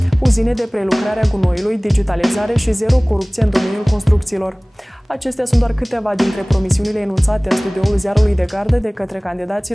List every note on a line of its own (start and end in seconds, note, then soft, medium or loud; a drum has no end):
0.13 kick medium
0.25 0.53 G#1 loud
0.25 kick loud
0.25 closed hi-hat medium
0.57 closed hi-hat medium
0.91 cross-stick medium
0.91 snare loud
0.91 closed hi-hat loud
1.23 kick medium
1.23 closed hi-hat medium
1.43 1.55 A#1 loud
1.43 kick loud
1.57 closed hi-hat medium
1.90 2.18 G#1 medium
1.90 kick medium
1.90 closed hi-hat medium
2.24 cross-stick loud
2.24 snare loud
2.24 closed hi-hat medium
2.56 2.72 B1 medium
2.56 kick loud
2.56 closed hi-hat medium
2.89 3.17 C#2 loud
2.89 kick loud
2.89 closed hi-hat loud
3.21 closed hi-hat medium
3.42 kick loud
3.55 cross-stick medium
3.55 snare loud
3.55 closed hi-hat loud
3.87 kick medium
3.87 closed hi-hat medium
4.07 4.19 D#2 medium
4.07 kick loud
5.53 5.80 G#1 loud
5.53 kick loud
5.53 closed hi-hat medium
5.85 closed hi-hat medium
6.19 cross-stick medium
6.19 snare loud
6.19 closed hi-hat loud
6.51 kick medium
6.51 closed hi-hat medium
6.71 6.83 A#1 medium
6.71 kick loud
6.85 closed hi-hat medium
7.17 7.45 G#1 medium
7.17 kick medium
7.17 closed hi-hat medium
7.51 cross-stick loud
7.51 snare loud
7.51 closed hi-hat medium
7.84 7.99 B1 loud
7.84 kick medium
7.84 closed hi-hat medium
8.17 8.44 C#2 loud
8.17 kick loud
8.17 closed hi-hat medium
8.49 closed hi-hat medium
8.69 kick loud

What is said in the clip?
uzine de prelucrare a gunoiului, digitalizare și zero corupție în domeniul construcțiilor. Acestea sunt doar câteva dintre promisiunile enunțate în studioul ziarului de gardă de către candidații